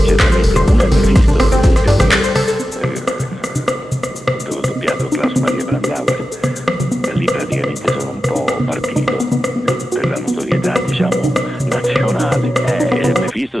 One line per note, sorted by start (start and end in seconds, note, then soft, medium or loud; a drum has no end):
0.00 2.56 G3 medium
0.00 2.56 G4 medium
0.00 2.56 A4 medium
0.00 2.56 A#4 medium
0.08 0.18 G1 medium
0.08 shaker medium
0.20 0.25 C5 medium
0.20 0.25 C6 medium
0.20 kick loud
0.20 cross-stick medium
0.20 snare loud
0.20 clap loud
0.20 closed hi-hat medium
0.20 mid tom loud
0.20 ride medium
0.20 shaker medium
0.32 0.40 C5 medium
0.32 0.40 C6 medium
0.32 shaker medium
0.44 0.54 F1 loud
0.44 closed hi-hat medium
0.44 open hi-hat loud
0.56 0.66 F1 medium
0.56 0.61 C5 medium
0.56 0.61 C6 medium
0.56 cross-stick medium
0.56 mid tom medium
0.56 shaker medium
0.68 0.73 D4 medium
0.68 0.73 D5 medium
0.68 kick loud
0.68 closed hi-hat medium
0.68 ride medium
0.68 shaker medium
0.80 0.88 C5 medium
0.80 0.88 C6 medium
0.80 cross-stick medium
0.80 shaker medium
0.92 1.02 G1 medium
0.92 0.97 C4 medium
0.92 0.97 C5 medium
0.92 snare loud
0.92 closed hi-hat medium
0.92 open hi-hat loud
0.92 mid tom loud
1.04 1.14 G1 medium
1.04 shaker medium
1.16 1.21 C5 medium
1.16 1.21 C6 medium
1.16 kick loud
1.16 cross-stick soft
1.16 snare loud
1.16 closed hi-hat medium
1.16 ride medium
1.16 shaker medium
1.28 1.31 D4 loud
1.28 1.31 D5 medium
1.28 closed hi-hat soft
1.28 mid tom loud
1.28 shaker medium
1.39 1.50 G1 medium
1.39 1.45 C4 loud
1.39 1.45 C5 medium
1.39 cross-stick medium
1.39 closed hi-hat medium
1.39 open hi-hat loud
1.52 1.62 G1 medium
1.52 1.60 C4 loud
1.52 1.60 C5 medium
1.52 shaker medium
1.63 1.69 C4 loud
1.63 1.69 C5 medium
1.63 kick loud
1.63 snare loud
1.63 closed hi-hat medium
1.63 mid tom medium
1.63 ride medium
1.63 shaker medium
1.76 1.84 C5 medium
1.76 1.84 C6 medium
1.76 cross-stick medium
1.76 snare loud
1.76 closed hi-hat medium
1.76 shaker medium
1.88 1.98 G2 loud
1.88 1.93 D4 loud
1.88 1.93 D5 medium
1.88 snare loud
1.88 closed hi-hat medium
1.88 open hi-hat loud
1.99 2.10 A1 medium
1.99 2.03 G4 medium
1.99 2.03 G5 medium
1.99 cross-stick medium
1.99 snare loud
1.99 closed hi-hat medium
1.99 mid tom loud
1.99 shaker medium
2.11 snare loud
2.11 clap loud
2.11 closed hi-hat medium
2.11 ride medium
2.11 shaker medium
2.24 2.32 C5 medium
2.24 2.32 C6 medium
2.24 shaker medium
2.35 2.41 A4 medium
2.35 2.41 A5 medium
2.35 cross-stick medium
2.35 closed hi-hat medium
2.35 open hi-hat loud
2.35 mid tom medium
2.48 2.51 A4 medium
2.48 2.51 A5 medium
2.48 snare medium
2.48 shaker medium
2.59 6.40 C3 medium
2.59 2.65 C4 medium
2.59 6.40 C4 medium
2.59 6.40 G4 medium
2.59 6.40 D#5 medium
2.59 shaker medium
2.72 shaker medium
2.83 2.92 G3 medium
2.83 cross-stick soft
2.83 mid tom medium
2.96 3.01 G3 loud
2.96 shaker medium
3.08 3.13 C4 loud
3.08 cross-stick medium
3.08 shaker medium
3.20 mid tom medium
3.20 shaker medium
3.32 3.37 G3 medium
3.44 3.49 C5 medium
3.44 cross-stick soft
3.44 shaker medium
3.55 3.61 D#4 medium
3.55 mid tom medium
3.55 shaker medium
3.68 3.73 D#5 medium
3.68 cross-stick medium
3.68 shaker medium
3.92 mid tom medium
3.92 shaker medium
4.03 4.09 C5 medium
4.03 cross-stick soft
4.03 shaker medium
4.16 4.24 C5 medium
4.16 shaker medium
4.28 cross-stick medium
4.28 mid tom medium
4.40 4.45 C5 medium
4.40 shaker medium
4.51 4.57 D#4 medium
4.51 shaker medium
4.64 4.72 C5 medium
4.64 cross-stick soft
4.64 mid tom medium
4.64 shaker medium
4.76 4.81 C4 medium
4.88 cross-stick medium
4.88 shaker medium
5.00 5.05 C5 medium
5.00 mid tom medium
5.00 shaker soft
5.12 5.15 D#4 loud
5.12 shaker medium
5.24 5.29 C4 loud
5.24 cross-stick soft
5.36 5.44 C4 loud
5.36 mid tom medium
5.36 shaker medium
5.48 5.53 C4 loud
5.48 cross-stick medium
5.48 shaker medium
5.60 5.68 C5 medium
5.60 shaker medium
5.72 5.77 D4 loud
5.72 mid tom medium
5.84 5.87 G4 medium
5.84 cross-stick soft
5.84 shaker medium
5.96 shaker medium
6.08 6.16 C5 medium
6.08 cross-stick medium
6.08 mid tom medium
6.08 shaker medium
6.20 6.25 A4 medium
6.32 6.35 A4 medium
6.32 shaker medium
6.43 10.24 G#3 medium
6.43 6.49 B3 medium
6.43 10.24 D#4 medium
6.43 10.24 A#4 medium
6.43 10.24 B4 medium
6.43 cross-stick medium
6.43 mid tom medium
6.43 shaker medium
6.56 shaker soft
6.67 6.76 F#3 medium
6.67 cross-stick medium
6.80 6.85 F#3 loud
6.80 mid tom medium
6.80 shaker medium
6.91 6.97 B3 loud
6.91 shaker medium
7.04 cross-stick medium
7.04 shaker medium
7.15 7.21 F#3 medium
7.15 mid tom medium
7.28 7.33 B4 medium
7.28 cross-stick medium
7.28 shaker medium
7.39 7.45 D#4 medium
7.39 shaker soft
7.52 7.57 D#5 medium
7.52 mid tom medium
7.52 shaker medium
7.64 cross-stick soft
7.76 shaker medium
7.88 7.93 B4 medium
7.88 cross-stick medium
7.88 mid tom medium
7.88 shaker medium
8.00 8.08 B4 medium
8.00 shaker medium
8.24 8.29 B4 medium
8.24 cross-stick soft
8.24 mid tom medium
8.24 shaker soft
8.35 8.41 D#4 medium
8.35 shaker medium
8.48 8.56 B4 medium
8.48 cross-stick medium
8.48 shaker soft
8.60 8.65 B3 medium
8.60 mid tom medium
8.72 shaker medium
8.84 8.89 B4 medium
8.84 cross-stick soft
8.84 shaker soft
8.96 8.99 D#4 loud
8.96 mid tom medium
8.96 shaker soft
9.08 9.13 B3 loud
9.08 cross-stick medium
9.20 9.28 B3 medium
9.20 shaker medium
9.32 9.37 B3 loud
9.32 mid tom medium
9.32 shaker soft
9.44 9.52 B4 medium
9.44 cross-stick medium
9.44 shaker medium
9.56 9.59 B3 medium
9.68 9.73 F#4 medium
9.68 cross-stick medium
9.68 mid tom medium
9.68 shaker medium
9.80 shaker soft
9.92 9.97 F#4 medium
9.92 shaker medium
10.04 10.07 F#3 medium
10.04 cross-stick medium
10.04 mid tom medium
10.16 10.21 D#4 medium
10.16 shaker soft
10.27 13.31 B2 medium
10.27 13.31 B3 medium
10.27 10.33 B3 medium
10.27 13.31 F#4 medium
10.27 13.31 C#5 medium
10.27 shaker medium
10.40 shaker medium
10.52 10.60 F#3 medium
10.52 cross-stick medium
10.52 mid tom medium
10.64 10.69 F#3 loud
10.64 shaker medium
10.76 10.81 B3 loud
10.76 cross-stick medium
10.76 shaker soft
10.88 mid tom medium
10.88 shaker medium
10.99 11.05 F#3 medium
11.12 11.17 B4 medium
11.12 cross-stick medium
11.12 shaker medium
11.24 11.29 D#4 medium
11.24 mid tom medium
11.24 shaker soft
11.36 11.41 D#5 medium
11.36 cross-stick medium
11.36 shaker medium
11.60 mid tom medium
11.60 shaker soft
11.72 11.77 B4 medium
11.72 cross-stick medium
11.72 shaker soft
11.84 11.92 B4 medium
11.84 shaker medium
11.96 cross-stick medium
11.96 mid tom medium
12.08 12.13 B4 medium
12.08 shaker medium
12.20 12.25 D#4 medium
12.20 shaker medium
12.32 12.40 B4 medium
12.32 cross-stick soft
12.32 mid tom medium
12.32 shaker medium
12.44 12.49 B3 medium
12.56 cross-stick medium
12.56 shaker medium
12.68 12.73 B4 medium
12.68 mid tom medium
12.68 shaker soft
12.80 12.83 D#4 loud
12.80 shaker medium
12.92 12.97 B3 loud
12.92 cross-stick medium
13.04 13.12 B3 loud
13.04 mid tom loud
13.04 shaker medium
13.16 13.21 B3 loud
13.16 cross-stick medium
13.16 shaker soft
13.28 13.31 B4 medium
13.28 shaker medium